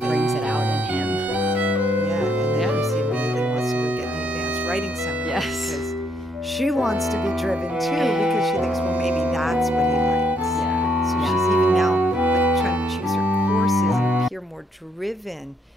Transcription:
Already playing: lute B3 D#4 F#4, flute F#4
0.01 lute B2, cello B2, violin G5
0.40 lute B3 D#4 F#4
0.44 lute A2, cello A2, violin G5
0.88 lute F#2, cello F#2, violin F#5
1.28 lute B3 E4 G4
1.32 lute G2, cello G2, flute B4, violin G5
1.57 violin E5
1.79 violin C5
2.17 lute A3 C4 F#4
2.22 lute A2, cello A2, flute A4
2.69 violin D5
2.91 violin C5
3.08 lute A3 B3 F#4
3.12 cello B2, lute B2, flute F#4, violin D#5
3.36 violin B4
3.58 violin D#5
4.02 cello E2, lute E2 B3 G4, flute G4, violin D#5
4.96 flute B4, violin E5
5.42 flute G4
6.34 flute D5
6.76 lute B3 E4 G4
6.80 lute E2, cello E2, violin A4, flute E5
7.26 violin G4
7.70 lute E3, cello E3, violin B4, flute F#5
8.14 flute G5
8.56 cello E2, lute C4 F#4 A4, violin C5, flute E5
8.60 lute E2
9.45 cello D#2, lute B3 F#4 B4, violin B4, flute F#5
9.49 lute D#2
9.93 flute G5
10.38 cello E2, lute E2, violin A4, flute A5
10.84 violin F#4
11.26 cello F#2, lute F#2, flute B5
11.71 flute F#5
12.11 cello E2, lute B3 E4 B4, violin B4
12.16 lute E2, flute G5
12.60 violin A4
13.03 lute G2, cello G2, violin G4, flute A5
13.48 flute B5
13.87 lute B3 D#4 B4
13.91 lute B2, cello B2, violin F#4, flute F#5

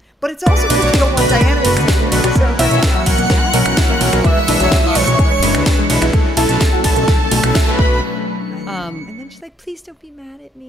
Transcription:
0.46 supersaw synth B2 A3 D4 F#4 B4, analog synth pad D3 A3 B3, synth pluck A3, analog synth lead D5, violin section D6, synth texture C#7, kick, closed hi-hat
0.70 analog synth bass B1, supersaw synth B2 A3 D4 F#4 B4, synth pluck D4, open hi-hat, ride
0.82 analog synth bass B1, supersaw synth B2 A3 D4 F#4 C#5, closed hi-hat
0.94 supersaw synth B2 A3 D4 F#4 B4, synth pluck A3, kick, snare, closed hi-hat
1.06 synth pluck F#4
1.17 analog synth bass B1, supersaw synth B2 A3 D4 F#4 B4, analog synth lead B4, violin section B5, open hi-hat, ride
1.29 analog synth bass B1, synth pluck A3, closed hi-hat
1.41 supersaw synth B2 A3 D4 F#4 B4, synth pluck A4, kick, closed hi-hat
1.65 analog synth bass F#1, supersaw synth B2 A3 D4 F#4 B4, synth pluck A3, open hi-hat, ride
1.77 analog synth bass D2, supersaw synth B2 A3 D4 F#4 B4, finger snap, closed hi-hat
1.88 supersaw synth B2 A3 D4 F#4 B4, synth pluck D4, kick, snare, closed hi-hat
2.00 synth pluck A3
2.12 analog synth bass B1, supersaw synth A3 D4 F#4 B4, open hi-hat, ride
2.24 analog synth bass B1, supersaw synth A3 D4 F#4 B4, synth pluck F#4, finger snap, closed hi-hat
2.35 supersaw synth B2 F#3 C#4 E4 A#4, analog synth pad E3 F#3 A#3, synth pluck A#3, kick, closed hi-hat
2.59 analog synth bass B1, supersaw synth B2 F#3 C#4 E4 A#4, synth pluck E4, analog synth lead E5, violin section E6, open hi-hat, ride
2.71 analog synth bass B1, supersaw synth B2 F#3 C#4 E4 C#5, closed hi-hat
2.83 supersaw synth B2 F#3 C#4 E4 A#4, synth pluck A#3, kick, snare, closed hi-hat
2.95 synth pluck F#4
3.06 analog synth bass B1, supersaw synth B2 F#3 C#4 E4 A#4, analog synth lead F#5, violin section F#6, kick, open hi-hat, ride
3.18 analog synth bass B1, synth pluck A#3, closed hi-hat
3.30 supersaw synth B2 F#3 C#4 E4 A#4, synth pluck A#4, kick, snare, closed hi-hat
3.53 analog synth bass B1, supersaw synth B2 F#3 C#4 E4 A#4, synth pluck A#3, open hi-hat, ride
3.66 analog synth bass B1, supersaw synth B2 F#3 C#4 E4 A#4, finger snap, closed hi-hat
3.77 supersaw synth B2 F#3 C#4 E4 A#4, synth pluck E4, kick, snare, closed hi-hat
3.89 synth pluck A#3
4.01 analog synth bass B1, supersaw synth F#3 C#4 E4 A#4, open hi-hat, ride
4.13 analog synth bass B1, supersaw synth F#3 C#4 E4 A#4, synth pluck F#4, finger snap, closed hi-hat
4.24 supersaw synth B2 G#3 D4 E4 B4, synth pluck G#3, analog synth pad G#3 D4, analog synth lead E5, violin section E6, kick, closed hi-hat
4.48 analog synth bass B1, supersaw synth B2 G#3 D4 E4 B4, synth pluck D4, open hi-hat, ride
4.60 analog synth bass B1, supersaw synth B2 G#3 D4 E4 C#5, closed hi-hat
4.72 supersaw synth B2 G#3 D4 E4 B4, synth pluck G#3, kick, snare, closed hi-hat
4.84 synth pluck E4
4.95 analog synth bass B1, supersaw synth B2 G#3 D4 E4 B4, analog synth lead C#5, violin section C#6, open hi-hat, ride
5.07 analog synth bass B1, synth pluck G#3, closed hi-hat
5.19 supersaw synth B2 G#3 D4 E4 B4, synth pluck G#4, kick, closed hi-hat
5.42 analog synth bass F#1, supersaw synth B2 G#3 D4 E4 B4, synth pluck G#3, open hi-hat, ride
5.55 analog synth bass D2, supersaw synth B2 G#3 D4 E4 B4, finger snap, closed hi-hat
5.66 supersaw synth B2 G#3 D4 E4 B4, synth pluck D4, kick, snare, closed hi-hat
5.78 synth pluck G#3
5.90 analog synth bass B1, supersaw synth G#3 D4 E4 B4, open hi-hat, ride
6.02 analog synth bass B1, supersaw synth G#3 D4 E4 B4, synth pluck E4, finger snap, closed hi-hat
6.13 supersaw synth B2 F#3 C#4 E4 A4, analog synth pad F#3 A3 C#4, synth pluck A3, kick, closed hi-hat
6.37 analog synth bass B1, supersaw synth B2 F#3 C#4 E4 A4, synth pluck E4, analog synth lead A4, violin section A5, open hi-hat, ride
6.49 analog synth bass B1, supersaw synth B2 F#3 C#4 E4 B4, closed hi-hat
6.61 supersaw synth B2 F#3 C#4 E4 A4, synth pluck A3, kick, snare, closed hi-hat
6.73 synth pluck F#4
6.84 analog synth bass B1, supersaw synth B2 F#3 C#4 E4 A4, analog synth lead A4, violin section A5, kick, open hi-hat, ride
6.96 analog synth bass B1, synth pluck A3, closed hi-hat
7.08 supersaw synth B2 F#3 C#4 E4 A4, synth pluck A4, kick, snare, closed hi-hat
7.31 analog synth bass B1, synth pluck A3, open hi-hat, ride
7.44 analog synth bass B1, supersaw synth B2 F#3 C#4 E4 A4, finger snap, closed hi-hat
7.55 synth pluck E4, kick, snare, closed hi-hat
7.67 supersaw synth B2 F#3 C#4 E4 B4, synth pluck A3
7.79 analog synth bass B1, analog synth pad B2 F#3 A3 D4, synth pluck A3, supersaw synth A3 D4 F#4 B4, analog synth lead B4, violin section B5, kick

